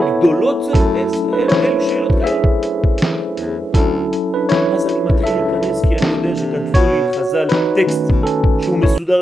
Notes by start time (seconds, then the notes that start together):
Already playing: B3
0.00 E4 A4 C#5
0.73 F#2 F#3 A3 C#4 E4 A4, kick, closed hi-hat
1.13 closed hi-hat
1.33 D4 B4
1.42 C5
1.48 E4 C#5, snare, closed hi-hat
1.89 closed hi-hat
2.10 F#2, kick
2.24 G#4 E5, closed hi-hat
2.44 kick
2.63 closed hi-hat
2.84 kick
2.98 closed hi-hat
3.02 snare
3.37 E2, closed hi-hat
3.74 D2 F#3 C#4 E4 A4, kick, closed hi-hat
4.13 closed hi-hat
4.34 D4 B4
4.49 E4 C#5, snare, closed hi-hat
4.89 closed hi-hat
5.10 C#2, kick
5.24 A4 E5, closed hi-hat
5.63 closed hi-hat
5.84 kick
5.98 C2 E3 A#3 D4, closed hi-hat
6.02 snare
6.37 C3, closed hi-hat
6.74 B2 F#4 C#5, kick, closed hi-hat
7.13 closed hi-hat
7.49 D#4 B4, snare, closed hi-hat
7.86 D#3 A3 C#4, closed hi-hat
8.10 B2, kick
8.23 C#4 A4, closed hi-hat
8.44 kick
8.63 closed hi-hat
8.83 E4 C#5, kick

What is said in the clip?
גדולות זה? איזה, אלו שאלות כאלה? אז אני מתחיל להיכנס כי אני יודע שכתבו לי חז"ל טקסט שהוא מסודר